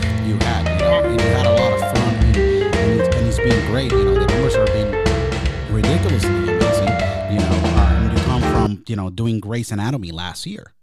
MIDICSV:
0, 0, Header, 1, 4, 480
1, 0, Start_track
1, 0, Tempo, 388098
1, 15, Time_signature, 4, 2, 24, 8
1, 10717, End_track
2, 0, Start_track
2, 0, Title_t, "Hollow-body jazz guitar"
2, 0, Program_c, 0, 26
2, 817, Note_on_c, 0, 75, 98
2, 973, Note_off_c, 0, 75, 0
2, 991, Note_on_c, 0, 74, 74
2, 1288, Note_on_c, 0, 65, 69
2, 1292, Note_off_c, 0, 74, 0
2, 1449, Note_off_c, 0, 65, 0
2, 1474, Note_on_c, 0, 70, 76
2, 1773, Note_off_c, 0, 70, 0
2, 1774, Note_on_c, 0, 74, 79
2, 1932, Note_off_c, 0, 74, 0
2, 1968, Note_on_c, 0, 72, 84
2, 2248, Note_off_c, 0, 72, 0
2, 2253, Note_on_c, 0, 77, 95
2, 2351, Note_off_c, 0, 77, 0
2, 2923, Note_on_c, 0, 67, 84
2, 3218, Note_off_c, 0, 67, 0
2, 3229, Note_on_c, 0, 68, 89
2, 3380, Note_off_c, 0, 68, 0
2, 3406, Note_on_c, 0, 70, 74
2, 3697, Note_off_c, 0, 70, 0
2, 3702, Note_on_c, 0, 72, 79
2, 4145, Note_off_c, 0, 72, 0
2, 4186, Note_on_c, 0, 70, 88
2, 4626, Note_off_c, 0, 70, 0
2, 4847, Note_on_c, 0, 67, 83
2, 5139, Note_off_c, 0, 67, 0
2, 5144, Note_on_c, 0, 68, 85
2, 5297, Note_off_c, 0, 68, 0
2, 5322, Note_on_c, 0, 70, 84
2, 5613, Note_off_c, 0, 70, 0
2, 5618, Note_on_c, 0, 72, 103
2, 6062, Note_off_c, 0, 72, 0
2, 6097, Note_on_c, 0, 69, 90
2, 6541, Note_off_c, 0, 69, 0
2, 7714, Note_on_c, 0, 65, 76
2, 8012, Note_off_c, 0, 65, 0
2, 8013, Note_on_c, 0, 69, 92
2, 8170, Note_off_c, 0, 69, 0
2, 8185, Note_on_c, 0, 74, 73
2, 8487, Note_off_c, 0, 74, 0
2, 8494, Note_on_c, 0, 77, 101
2, 8650, Note_off_c, 0, 77, 0
2, 8676, Note_on_c, 0, 76, 81
2, 9493, Note_off_c, 0, 76, 0
2, 10418, Note_on_c, 0, 53, 65
2, 10423, Note_on_c, 0, 57, 68
2, 10430, Note_on_c, 0, 63, 67
2, 10438, Note_on_c, 0, 67, 68
2, 10717, Note_off_c, 0, 53, 0
2, 10717, Note_off_c, 0, 57, 0
2, 10717, Note_off_c, 0, 63, 0
2, 10717, Note_off_c, 0, 67, 0
2, 10717, End_track
3, 0, Start_track
3, 0, Title_t, "Tonewheel organ"
3, 0, Program_c, 1, 16
3, 12, Note_on_c, 1, 45, 75
3, 480, Note_off_c, 1, 45, 0
3, 494, Note_on_c, 1, 40, 83
3, 961, Note_off_c, 1, 40, 0
3, 970, Note_on_c, 1, 38, 80
3, 1439, Note_off_c, 1, 38, 0
3, 1448, Note_on_c, 1, 42, 78
3, 1918, Note_off_c, 1, 42, 0
3, 1934, Note_on_c, 1, 43, 80
3, 2401, Note_off_c, 1, 43, 0
3, 2412, Note_on_c, 1, 45, 88
3, 2880, Note_off_c, 1, 45, 0
3, 2889, Note_on_c, 1, 43, 76
3, 3358, Note_off_c, 1, 43, 0
3, 3373, Note_on_c, 1, 41, 82
3, 3840, Note_off_c, 1, 41, 0
3, 3855, Note_on_c, 1, 36, 76
3, 4003, Note_on_c, 1, 34, 56
3, 4011, Note_off_c, 1, 36, 0
3, 4170, Note_off_c, 1, 34, 0
3, 4174, Note_on_c, 1, 31, 65
3, 4323, Note_on_c, 1, 38, 85
3, 4324, Note_off_c, 1, 31, 0
3, 4795, Note_off_c, 1, 38, 0
3, 4808, Note_on_c, 1, 34, 87
3, 5277, Note_off_c, 1, 34, 0
3, 5289, Note_on_c, 1, 31, 91
3, 5758, Note_off_c, 1, 31, 0
3, 5768, Note_on_c, 1, 29, 83
3, 6237, Note_off_c, 1, 29, 0
3, 6250, Note_on_c, 1, 36, 89
3, 6718, Note_off_c, 1, 36, 0
3, 6731, Note_on_c, 1, 38, 76
3, 6866, Note_on_c, 1, 36, 51
3, 6888, Note_off_c, 1, 38, 0
3, 7038, Note_on_c, 1, 33, 69
3, 7040, Note_off_c, 1, 36, 0
3, 7194, Note_off_c, 1, 33, 0
3, 7203, Note_on_c, 1, 42, 90
3, 7674, Note_off_c, 1, 42, 0
3, 7691, Note_on_c, 1, 43, 84
3, 8158, Note_off_c, 1, 43, 0
3, 8167, Note_on_c, 1, 45, 94
3, 8314, Note_on_c, 1, 43, 60
3, 8325, Note_off_c, 1, 45, 0
3, 8482, Note_on_c, 1, 41, 61
3, 8484, Note_off_c, 1, 43, 0
3, 8636, Note_off_c, 1, 41, 0
3, 8646, Note_on_c, 1, 43, 72
3, 9115, Note_off_c, 1, 43, 0
3, 9127, Note_on_c, 1, 40, 89
3, 9595, Note_off_c, 1, 40, 0
3, 9611, Note_on_c, 1, 41, 78
3, 10058, Note_off_c, 1, 41, 0
3, 10089, Note_on_c, 1, 39, 63
3, 10537, Note_off_c, 1, 39, 0
3, 10571, Note_on_c, 1, 36, 68
3, 10717, Note_off_c, 1, 36, 0
3, 10717, End_track
4, 0, Start_track
4, 0, Title_t, "Drums"
4, 20, Note_on_c, 9, 36, 19
4, 28, Note_on_c, 9, 51, 65
4, 144, Note_off_c, 9, 36, 0
4, 152, Note_off_c, 9, 51, 0
4, 499, Note_on_c, 9, 36, 21
4, 503, Note_on_c, 9, 38, 66
4, 505, Note_on_c, 9, 44, 62
4, 505, Note_on_c, 9, 51, 70
4, 622, Note_off_c, 9, 36, 0
4, 627, Note_off_c, 9, 38, 0
4, 629, Note_off_c, 9, 44, 0
4, 629, Note_off_c, 9, 51, 0
4, 817, Note_on_c, 9, 51, 44
4, 941, Note_off_c, 9, 51, 0
4, 977, Note_on_c, 9, 36, 23
4, 978, Note_on_c, 9, 51, 55
4, 1101, Note_off_c, 9, 36, 0
4, 1102, Note_off_c, 9, 51, 0
4, 1458, Note_on_c, 9, 36, 25
4, 1462, Note_on_c, 9, 38, 68
4, 1464, Note_on_c, 9, 44, 60
4, 1464, Note_on_c, 9, 51, 70
4, 1581, Note_off_c, 9, 36, 0
4, 1585, Note_off_c, 9, 38, 0
4, 1588, Note_off_c, 9, 44, 0
4, 1588, Note_off_c, 9, 51, 0
4, 1782, Note_on_c, 9, 51, 49
4, 1906, Note_off_c, 9, 51, 0
4, 1937, Note_on_c, 9, 36, 18
4, 1944, Note_on_c, 9, 51, 69
4, 2061, Note_off_c, 9, 36, 0
4, 2068, Note_off_c, 9, 51, 0
4, 2413, Note_on_c, 9, 38, 74
4, 2416, Note_on_c, 9, 44, 57
4, 2416, Note_on_c, 9, 51, 75
4, 2417, Note_on_c, 9, 36, 24
4, 2537, Note_off_c, 9, 38, 0
4, 2539, Note_off_c, 9, 44, 0
4, 2539, Note_off_c, 9, 51, 0
4, 2541, Note_off_c, 9, 36, 0
4, 2732, Note_on_c, 9, 36, 54
4, 2739, Note_on_c, 9, 51, 45
4, 2856, Note_off_c, 9, 36, 0
4, 2862, Note_off_c, 9, 51, 0
4, 2892, Note_on_c, 9, 51, 59
4, 2893, Note_on_c, 9, 36, 22
4, 3016, Note_off_c, 9, 51, 0
4, 3017, Note_off_c, 9, 36, 0
4, 3373, Note_on_c, 9, 38, 72
4, 3375, Note_on_c, 9, 36, 24
4, 3375, Note_on_c, 9, 44, 61
4, 3375, Note_on_c, 9, 51, 76
4, 3496, Note_off_c, 9, 38, 0
4, 3499, Note_off_c, 9, 36, 0
4, 3499, Note_off_c, 9, 44, 0
4, 3499, Note_off_c, 9, 51, 0
4, 3854, Note_on_c, 9, 36, 23
4, 3858, Note_on_c, 9, 51, 61
4, 3978, Note_off_c, 9, 36, 0
4, 3982, Note_off_c, 9, 51, 0
4, 4333, Note_on_c, 9, 36, 23
4, 4334, Note_on_c, 9, 38, 76
4, 4336, Note_on_c, 9, 44, 58
4, 4336, Note_on_c, 9, 51, 73
4, 4457, Note_off_c, 9, 36, 0
4, 4457, Note_off_c, 9, 38, 0
4, 4460, Note_off_c, 9, 44, 0
4, 4460, Note_off_c, 9, 51, 0
4, 4814, Note_on_c, 9, 36, 22
4, 4819, Note_on_c, 9, 51, 54
4, 4937, Note_off_c, 9, 36, 0
4, 4943, Note_off_c, 9, 51, 0
4, 5295, Note_on_c, 9, 36, 25
4, 5297, Note_on_c, 9, 38, 78
4, 5300, Note_on_c, 9, 44, 55
4, 5300, Note_on_c, 9, 51, 70
4, 5419, Note_off_c, 9, 36, 0
4, 5421, Note_off_c, 9, 38, 0
4, 5424, Note_off_c, 9, 44, 0
4, 5424, Note_off_c, 9, 51, 0
4, 5771, Note_on_c, 9, 51, 60
4, 5774, Note_on_c, 9, 36, 26
4, 5894, Note_off_c, 9, 51, 0
4, 5897, Note_off_c, 9, 36, 0
4, 6253, Note_on_c, 9, 36, 23
4, 6255, Note_on_c, 9, 38, 75
4, 6257, Note_on_c, 9, 44, 66
4, 6257, Note_on_c, 9, 51, 80
4, 6377, Note_off_c, 9, 36, 0
4, 6379, Note_off_c, 9, 38, 0
4, 6381, Note_off_c, 9, 44, 0
4, 6381, Note_off_c, 9, 51, 0
4, 6576, Note_on_c, 9, 38, 47
4, 6578, Note_on_c, 9, 51, 49
4, 6699, Note_off_c, 9, 38, 0
4, 6702, Note_off_c, 9, 51, 0
4, 6734, Note_on_c, 9, 36, 25
4, 6746, Note_on_c, 9, 51, 50
4, 6857, Note_off_c, 9, 36, 0
4, 6870, Note_off_c, 9, 51, 0
4, 7212, Note_on_c, 9, 36, 23
4, 7216, Note_on_c, 9, 38, 73
4, 7218, Note_on_c, 9, 44, 61
4, 7218, Note_on_c, 9, 51, 68
4, 7336, Note_off_c, 9, 36, 0
4, 7340, Note_off_c, 9, 38, 0
4, 7342, Note_off_c, 9, 44, 0
4, 7342, Note_off_c, 9, 51, 0
4, 7531, Note_on_c, 9, 51, 51
4, 7655, Note_off_c, 9, 51, 0
4, 7690, Note_on_c, 9, 36, 22
4, 7700, Note_on_c, 9, 51, 63
4, 7814, Note_off_c, 9, 36, 0
4, 7824, Note_off_c, 9, 51, 0
4, 8170, Note_on_c, 9, 36, 24
4, 8173, Note_on_c, 9, 38, 76
4, 8176, Note_on_c, 9, 44, 54
4, 8176, Note_on_c, 9, 51, 70
4, 8294, Note_off_c, 9, 36, 0
4, 8297, Note_off_c, 9, 38, 0
4, 8299, Note_off_c, 9, 44, 0
4, 8299, Note_off_c, 9, 51, 0
4, 8502, Note_on_c, 9, 51, 49
4, 8625, Note_off_c, 9, 51, 0
4, 8648, Note_on_c, 9, 36, 20
4, 8648, Note_on_c, 9, 51, 55
4, 8772, Note_off_c, 9, 36, 0
4, 8772, Note_off_c, 9, 51, 0
4, 9128, Note_on_c, 9, 38, 54
4, 9130, Note_on_c, 9, 44, 63
4, 9251, Note_off_c, 9, 38, 0
4, 9254, Note_off_c, 9, 44, 0
4, 9286, Note_on_c, 9, 38, 62
4, 9410, Note_off_c, 9, 38, 0
4, 9452, Note_on_c, 9, 38, 93
4, 9576, Note_off_c, 9, 38, 0
4, 9610, Note_on_c, 9, 36, 68
4, 9611, Note_on_c, 9, 49, 63
4, 9734, Note_off_c, 9, 36, 0
4, 9735, Note_off_c, 9, 49, 0
4, 10091, Note_on_c, 9, 38, 60
4, 10093, Note_on_c, 9, 42, 47
4, 10214, Note_off_c, 9, 38, 0
4, 10217, Note_off_c, 9, 42, 0
4, 10248, Note_on_c, 9, 38, 26
4, 10372, Note_off_c, 9, 38, 0
4, 10396, Note_on_c, 9, 46, 39
4, 10408, Note_on_c, 9, 38, 38
4, 10520, Note_off_c, 9, 46, 0
4, 10532, Note_off_c, 9, 38, 0
4, 10572, Note_on_c, 9, 46, 41
4, 10573, Note_on_c, 9, 36, 31
4, 10696, Note_off_c, 9, 36, 0
4, 10696, Note_off_c, 9, 46, 0
4, 10717, End_track
0, 0, End_of_file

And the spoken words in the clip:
you had, you know, yeah. and you had a lot of fun, and and it's and it's been great. You know, the numbers are being ridiculously amazing. You know, uh, I mean, you come from you know doing Grey's Anatomy last year